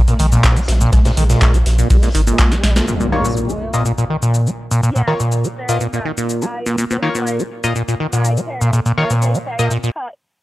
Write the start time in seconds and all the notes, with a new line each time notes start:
0.08 A#2, closed hi-hat, cabasa
0.19 A#1 D#3, closed hi-hat, open hi-hat
0.32 A#2, closed hi-hat, cabasa
0.43 kick, snare, clap, closed hi-hat, cabasa
0.57 A#3, closed hi-hat, cabasa
0.68 A#1, snare, closed hi-hat, open hi-hat
0.81 A#2, closed hi-hat, cabasa
0.92 kick, snare, closed hi-hat, cabasa
1.05 A#2, snare, closed hi-hat, cabasa
1.17 A#1 D#3, open hi-hat
1.29 A#2, snare, closed hi-hat, cabasa
1.42 kick, snare, clap, closed hi-hat, cabasa
1.54 A#1 A#3, closed hi-hat, cabasa
1.66 A#1, snare, closed hi-hat, open hi-hat
1.78 A#2, closed hi-hat, cabasa
1.90 kick, closed hi-hat, open hi-hat, cabasa
2.02 A#2, snare, closed hi-hat, cabasa
2.15 G#1 D#3, closed hi-hat, open hi-hat
2.27 A#2, closed hi-hat, cabasa
2.39 kick, snare, clap, closed hi-hat, cabasa
2.52 A#3, snare, closed hi-hat, cabasa
2.63 A#1, snare, closed hi-hat, open hi-hat
2.76 A#2, snare, closed hi-hat, cabasa
2.88 A#2, impact, cabasa
3.00 A#2, cabasa
3.12 D#3 A#3 F4 C#5
3.25 A#2, cabasa
3.37 cabasa
3.49 A#3, cabasa
3.74 A#2 A#3 F4 D#5, cabasa
3.86 A#2, cabasa
3.98 A#2, cabasa
4.10 D#3
4.22 A#2, cabasa
4.34 cabasa
4.47 A#3, cabasa
4.71 A#2, cabasa
4.83 A#2, cabasa
4.96 A#2, cabasa
5.07 D#3 A#3 F4 C#5
5.20 A#2, cabasa
5.32 cabasa
5.44 A#3, cabasa
5.69 A#2 A#3 F4 D#5, cabasa
5.81 A#2, cabasa
5.93 A#2, cabasa
6.05 D#3
6.18 A#2, cabasa
6.29 cabasa
6.42 A#3, cabasa
6.66 A#2, cabasa
6.78 A#2, cabasa
6.91 A#2, cabasa
7.03 D#3 A#3 F4 C#5
7.15 A#2, cabasa
7.27 cabasa
7.39 A#3, cabasa
7.64 A#2 A#3 F4 D#5, cabasa
7.76 A#2, cabasa
7.88 A#2, cabasa
8.00 D#3
8.13 A#2, cabasa
8.24 cabasa
8.37 A#3, cabasa
8.61 A#2, cabasa
8.73 A#2, cabasa
8.86 A#2, cabasa
8.98 D#3 A#3 F4 C#5
9.10 A#2, cabasa
9.22 cabasa
9.35 A#3, cabasa
9.59 A#2 A#3 F4 D#5, cabasa
9.71 A#2, cabasa
9.83 A#2, cabasa